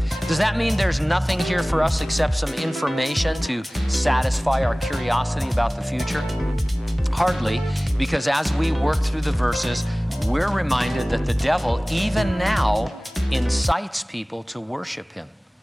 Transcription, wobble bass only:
1.69 G1
1.98 A1
3.16 A1
3.75 C2
4.23 A1
6.40 G1
6.70 A1
7.87 A1
8.45 C2
8.93 A1
11.10 G1
12.28 A1
12.57 A1
13.17 C2
13.64 A1

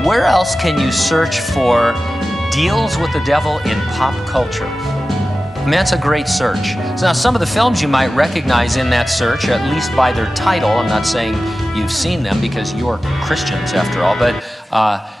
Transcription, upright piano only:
4.86 E5
5.10 F#5
5.30 D#5
5.35 E5
5.57 F#5
5.78 F5 F#5
6.07 F#5
6.26 F5
6.30 F#5
6.54 F#5
6.78 F#4 D#5

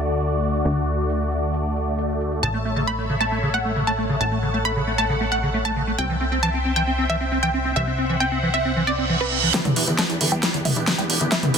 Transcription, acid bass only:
2.43 C#3
2.54 A3
2.65 A3
2.76 C#3
2.87 A3
2.98 A3
3.10 C#3
3.21 A3
3.32 A3
3.43 C#3
3.54 A3
3.65 A3
3.76 C#3
3.87 A3
3.98 A3
4.09 C#3
4.21 A3
4.32 A3
4.43 C#3
4.54 A3
4.65 A3
4.76 C#3
4.87 A3
4.98 A3
5.10 C#3
5.21 A3
5.32 A3
5.43 C#3
5.54 A3
5.65 A3
5.76 C#3
5.87 A3
5.98 C4
6.10 E3
6.21 C4
6.32 C4
6.43 E3
6.54 C4
6.65 C4
6.76 E3
6.87 C4
6.98 C4
7.10 E3
7.21 C4
7.32 C4
7.43 E3
7.54 C4
7.65 C4
7.76 E3
7.87 C4
7.98 C4
8.09 E3
8.21 C4
8.32 C4
8.43 E3
8.54 C4
8.65 C4
8.76 E3
8.87 C4
8.98 C4
9.10 E3
9.21 C4
9.32 C4
9.43 E3
9.54 D3
9.65 G3
9.76 E4
9.87 D3
9.99 G3
10.10 E4
10.21 D3
10.32 G3
10.43 E4
10.54 D3
10.65 G3
10.76 E4
10.87 D3
10.98 G3
11.10 E4
11.21 D3
11.32 G3
11.43 E4
11.54 D3

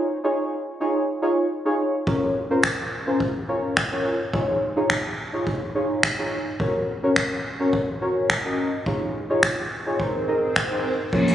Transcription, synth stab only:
0.24 D#4 F4 G#4 C#5
0.80 D#4 F4 G#4 C#5
1.22 D#4 F4 G#4 C#5
1.65 D#4 F4 G#4 C#5
2.07 C#4 F4 A#4 C#5
2.50 C#4 F4 A#4 C5
3.07 C#4 F4 A#4 C5
3.48 C#4 F4 A#4 C#5
3.92 C#4 F4 A#4 C#5
4.33 D#4 F4 G#4 C#5
4.76 D#4 F4 G#4 C#5
5.33 D#4 F4 G#4 C#5
5.75 D#4 F4 G#4 C#5
6.18 D#4 F4 G#4 C#5
6.60 C#4 F#4 A#4 C#5
7.03 C#4 F#4 A#4 C#5
7.60 C#4 F#4 A#4 C#5
8.01 C#4 F#4 A#4 C#5
8.44 C#4 F#4 A#4 D#5
8.86 D#4 F4 G#4 C#5
9.30 D#4 F4 G#4 C#5
9.86 D#4 F4 G#4 C#5
9.99 D#4 G#4 A#4 C5
10.28 D#4 G#4 A#4 D#5
10.71 D#4 G#4 A#4 C5
11.13 C#4 F4 A#4 C#5

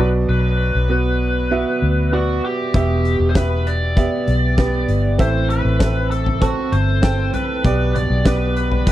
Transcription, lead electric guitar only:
0.29 B4
2.14 F#4
2.45 G4
2.75 G4
3.29 C5
3.37 B4
3.67 D5
5.21 C5
5.50 B4
6.11 A4
6.42 F#4
6.72 C5
7.34 B4
7.96 D5
8.26 B4
8.57 B4

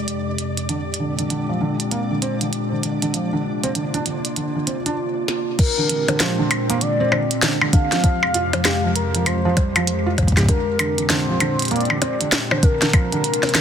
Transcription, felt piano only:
0.69 D3
1.00 D3
1.19 D3
1.30 D3
1.49 F3
1.61 D3
1.91 A#3
2.10 D3
2.22 C4
2.41 D3
2.72 D3
2.83 D3
3.02 D3
3.14 F3
3.33 D3
3.63 C4
3.75 D3
3.94 D4
4.06 D3
4.36 D3
4.55 D3
4.67 C4
4.86 D4
5.78 D3
5.89 D3
6.08 D3
6.20 F3
6.39 D3
6.70 A#3
6.81 D3
7.00 C4
7.12 D3
7.43 D3
7.62 D3
7.73 D3
7.92 F3
8.04 F3
8.34 F4
8.53 F3
8.65 G4
8.84 F3
9.15 F3
9.26 F3
9.45 F3
9.57 G3
9.76 F3
10.06 F4
10.18 F3
10.37 G4
10.49 D3
10.79 D3
10.98 D3
11.10 D3
11.29 F3
11.40 D3
11.71 A#3
11.90 D3
12.02 C4
12.21 D3
12.51 D3
12.63 D3
12.82 D3
12.93 F3
13.12 D3
13.43 C4
13.55 D3

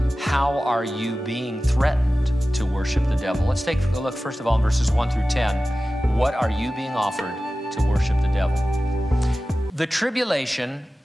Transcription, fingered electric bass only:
1.64 B1
2.96 B1
3.34 F#1
3.73 F#1
4.50 B1
6.03 B1
7.79 B1
9.11 B1

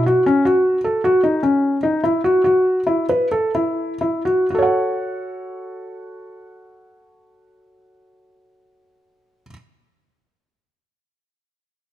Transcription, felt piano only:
0.06 F#4
0.26 C#4
0.45 F#4
0.84 A4
1.04 F#4
1.23 D#4
1.43 C#4
1.83 D#4
2.04 E4
2.24 F#4
2.44 F#4
2.87 E4
3.09 B4
3.32 A4
3.55 E4
4.01 E4
4.25 F#4
4.50 F#4
4.55 A4 C#5
4.62 F#5

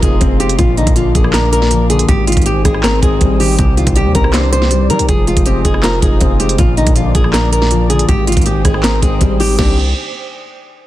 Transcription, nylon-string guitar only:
0.03 G#4
0.40 G4
0.59 F4
0.78 D#4
0.96 F4
1.15 G#4
1.34 A#4
1.52 A#4
1.90 G#4
2.09 G4
2.27 F4
2.46 G4
2.65 G#4
2.84 A#4
3.03 G#4
3.40 G4
3.59 G4
3.77 F4
3.96 G4
4.15 A#4
4.34 C5
4.52 C5
4.90 A#4
5.09 G#4
5.28 F4
5.46 G4
5.65 G#4
5.84 A#4
6.02 G#4
6.40 G4
6.58 F4
6.77 D#4
6.96 F4
7.15 G#4
7.34 A#4
7.52 A#4
7.90 G#4
8.09 G4
8.27 F4
8.46 G4
8.65 G#4
8.84 A#4
9.03 G#4
9.40 G4
9.59 G4

